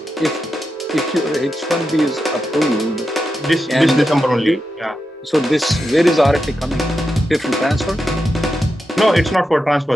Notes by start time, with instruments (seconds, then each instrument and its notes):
Already playing: ambient pad E4 G4 A4 C5
0.07 closed hi-hat
0.17 snare
0.25 snare, closed hi-hat
0.35 snare
0.43 kick, closed hi-hat
0.53 snare
0.62 closed hi-hat
0.80 closed hi-hat
0.89 snare
0.98 snare, closed hi-hat
1.08 snare
1.16 snare, closed hi-hat
1.26 snare
1.34 kick, closed hi-hat
1.53 closed hi-hat
1.62 snare
1.71 snare, closed hi-hat
1.81 snare
1.89 kick, closed hi-hat
1.99 snare
2.07 closed hi-hat
2.17 snare
2.25 snare, closed hi-hat
2.35 snare
2.44 kick, closed hi-hat
2.53 snare
2.62 snare, closed hi-hat
2.72 snare
2.80 kick, closed hi-hat
2.98 closed hi-hat
3.08 snare
3.16 snare, closed hi-hat
3.26 snare
3.34 kick, closed hi-hat
3.44 snare
3.52 closed hi-hat
3.71 closed hi-hat
3.80 snare
3.89 snare, closed hi-hat
3.98 snare
4.07 snare, closed hi-hat
4.17 snare
5.34 snare
5.44 snare
5.62 snare
5.71 sub bass A1, kick, closed hi-hat, crash
5.89 closed hi-hat
5.99 snare
6.07 snare, closed hi-hat
6.17 snare
6.25 kick, closed hi-hat
6.35 snare
6.43 sub bass E1, closed hi-hat
6.61 closed hi-hat
6.71 sub bass A1, snare
6.80 snare, closed hi-hat
6.90 snare
6.98 sub bass A1, snare, closed hi-hat
7.08 snare
7.16 sub bass A1, kick, closed hi-hat
7.35 closed hi-hat
7.44 snare
7.53 snare, closed hi-hat
7.62 snare
7.71 kick, closed hi-hat
7.80 snare
7.89 sub bass E1, closed hi-hat
7.99 snare
8.07 sub bass A1, snare, closed hi-hat
8.17 snare
8.25 kick, closed hi-hat
8.35 snare
8.43 sub bass E1, snare, closed hi-hat
8.53 snare
8.62 sub bass A1, kick, closed hi-hat
8.80 closed hi-hat
8.90 snare
8.98 snare, closed hi-hat
9.08 snare
9.16 kick, closed hi-hat
9.26 snare